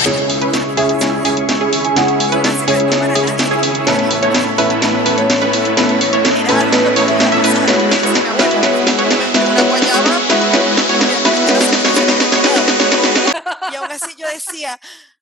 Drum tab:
HH |xxoxx-oxx-oxx-ox|xxoxx-oxx-oxx-ox|xxoxx-oxx-oxx-ox|xxoxx-oxx-oxxxox|
SD |o---o---o---o---|o---o---o---o---|o---o---o---o---|o---o---o---o---|

HH |xxoxx-oxx-oxx-ox|xxoxx-oxx-oxx-ox|xxoxx-oxx-oxx-ox|
SD |o-o-o-o-o-o-o-o-|o-o-o-o-o-o-o-o-|oooooooooooooooo|